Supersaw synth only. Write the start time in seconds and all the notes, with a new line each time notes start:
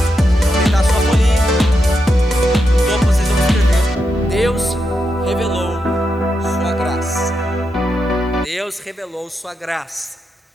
0.18 F#3 A3 D4 A4 D5
0.54 F#3 A3 D4 A4 D5
0.77 F#3 A3 D4 A4 D5
1.13 F#3 A3 D4 A4 E5
1.48 F#3 A3 D4 A4 C5
1.72 F#3 A3 D4 A4 D5
2.07 D3 F#3 B3 F#4 B4
2.43 D3 F#3 B3 F#4 B4
2.66 D3 F#3 B3 F#4 B4
3.02 D3 F#3 B3 F#4 D5
3.37 D3 F#3 B3 F#4 D5
3.61 D3 F#3 B3 F#4 D5
3.73 D3 F#3 B3 F#4 E5
3.96 G3 B3 E4 B4 E5
4.32 G3 B3 E4 B4 E5
4.55 G3 B3 E4 B4 E5
4.91 G3 B3 E4 B4 F#5
5.26 G3 B3 E4 B4 D5
5.50 G3 B3 E4 B4 E5
5.85 G3 B3 E4 B4 E5
6.21 G3 B3 E4 B4 E5
6.44 G3 B3 E4 B4 E5
6.80 G3 B3 E4 B4 F#5
7.15 G3 B3 E4 B4 D5
7.39 G3 B3 E4 B4 E5
7.74 F#3 B3 D4 B4 D5
8.10 F#3 B3 D4 B4 D5
8.33 F#3 B3 D4 B4 D5